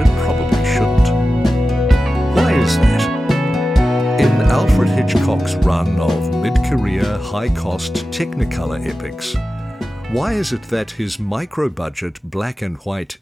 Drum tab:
HH |o---o---o---o---|o---o---o---o---|o---o---o---o---|x---x-x-x---x-x-|
SD |----o-------o---|----o-------o---|----o-------o---|----o-------o---|
BD |o-------o-------|o-------o-------|o-----o-o-------|o-------o-------|

HH |x---x-x-x---x-x-|x---x-x-x---x-x-|x---x-x-x---x---|
SD |----o-------o---|----o-------o---|----o-------o-oo|
BD |o-------o-------|o-------o-------|o-------o-------|